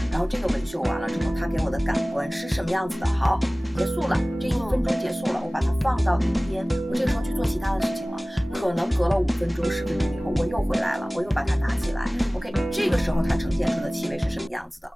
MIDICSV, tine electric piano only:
0, 0, Header, 1, 2, 480
1, 0, Start_track
1, 0, Tempo, 731707
1, 797, Time_signature, 4, 2, 24, 8
1, 9495, End_track
2, 0, Start_track
2, 0, Title_t, "Tine electric piano"
2, 0, Program_c, 0, 4
2, 0, Control_c, 0, 64, 127
2, 0, Note_on_c, 0, 55, 66
2, 0, Note_on_c, 0, 59, 60
2, 0, Note_on_c, 0, 62, 62
2, 0, Note_on_c, 0, 64, 77
2, 516, Note_off_c, 0, 55, 0
2, 528, Note_off_c, 0, 59, 0
2, 537, Note_off_c, 0, 62, 0
2, 543, Note_on_c, 0, 55, 91
2, 546, Note_off_c, 0, 64, 0
2, 551, Note_on_c, 0, 59, 82
2, 559, Note_on_c, 0, 62, 83
2, 571, Note_on_c, 0, 64, 101
2, 733, Note_off_c, 0, 55, 0
2, 737, Note_off_c, 0, 59, 0
2, 741, Note_off_c, 0, 62, 0
2, 747, Note_off_c, 0, 64, 0
2, 760, Note_on_c, 0, 53, 83
2, 781, Note_on_c, 0, 57, 77
2, 802, Note_on_c, 0, 60, 77
2, 807, Control_c, 0, 64, 0
2, 821, Note_on_c, 0, 64, 93
2, 916, Control_c, 0, 64, 127
2, 2432, Note_off_c, 0, 53, 0
2, 2443, Note_off_c, 0, 57, 0
2, 2454, Note_off_c, 0, 60, 0
2, 2462, Note_on_c, 0, 53, 75
2, 2463, Note_off_c, 0, 64, 0
2, 2472, Note_on_c, 0, 57, 70
2, 2480, Note_on_c, 0, 60, 70
2, 2676, Note_off_c, 0, 53, 0
2, 2684, Note_on_c, 0, 53, 69
2, 2689, Note_off_c, 0, 57, 0
2, 2693, Note_off_c, 0, 60, 0
2, 2704, Note_on_c, 0, 57, 61
2, 2726, Note_on_c, 0, 60, 67
2, 2748, Note_on_c, 0, 64, 72
2, 4006, Note_off_c, 0, 53, 0
2, 4016, Note_off_c, 0, 57, 0
2, 4020, Note_on_c, 0, 53, 75
2, 4027, Note_off_c, 0, 60, 0
2, 4038, Note_off_c, 0, 64, 0
2, 4043, Note_on_c, 0, 57, 68
2, 4064, Note_on_c, 0, 60, 65
2, 4086, Note_on_c, 0, 64, 80
2, 4597, Note_off_c, 0, 53, 0
2, 4608, Note_off_c, 0, 57, 0
2, 4610, Note_on_c, 0, 55, 82
2, 4619, Note_off_c, 0, 60, 0
2, 4629, Note_off_c, 0, 64, 0
2, 4629, Note_on_c, 0, 59, 76
2, 4646, Control_c, 0, 64, 0
2, 4648, Note_on_c, 0, 62, 81
2, 4668, Note_on_c, 0, 64, 92
2, 4748, Control_c, 0, 64, 127
2, 6277, Note_off_c, 0, 55, 0
2, 6287, Note_off_c, 0, 59, 0
2, 6297, Note_off_c, 0, 62, 0
2, 6307, Note_off_c, 0, 64, 0
2, 6307, Note_on_c, 0, 55, 74
2, 6320, Note_on_c, 0, 59, 65
2, 6332, Note_on_c, 0, 62, 68
2, 6340, Note_on_c, 0, 67, 80
2, 6525, Note_off_c, 0, 55, 0
2, 6532, Note_off_c, 0, 59, 0
2, 6532, Note_on_c, 0, 55, 75
2, 6539, Note_off_c, 0, 62, 0
2, 6542, Note_off_c, 0, 67, 0
2, 6554, Note_on_c, 0, 59, 69
2, 6574, Note_on_c, 0, 62, 64
2, 6594, Note_on_c, 0, 64, 73
2, 8199, Note_off_c, 0, 55, 0
2, 8210, Note_off_c, 0, 59, 0
2, 8220, Note_off_c, 0, 62, 0
2, 8226, Note_on_c, 0, 55, 98
2, 8229, Note_off_c, 0, 64, 0
2, 8239, Note_on_c, 0, 59, 83
2, 8247, Note_on_c, 0, 62, 82
2, 8256, Note_on_c, 0, 64, 105
2, 8415, Note_off_c, 0, 55, 0
2, 8421, Note_off_c, 0, 59, 0
2, 8425, Note_off_c, 0, 62, 0
2, 8430, Note_off_c, 0, 64, 0
2, 8452, Note_on_c, 0, 53, 90
2, 8475, Note_on_c, 0, 57, 79
2, 8485, Control_c, 0, 64, 0
2, 8498, Note_on_c, 0, 60, 79
2, 8516, Note_on_c, 0, 64, 96
2, 8598, Control_c, 0, 64, 127
2, 9495, Note_off_c, 0, 53, 0
2, 9495, Note_off_c, 0, 57, 0
2, 9495, Note_off_c, 0, 60, 0
2, 9495, Note_off_c, 0, 64, 0
2, 9495, End_track
0, 0, End_of_file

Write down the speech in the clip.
然后这个纹绣完了之后，它给我的感官是什么样子的？好。哦结束了，这一嗯分钟结束了，我把它放到一边，我这个时候去做其他的事情了。嗯可能隔了五分钟、十分钟以后，我又回来了，我又把它拿起来。嗯 OK，这个时候它呈现出的气味是什么样子的？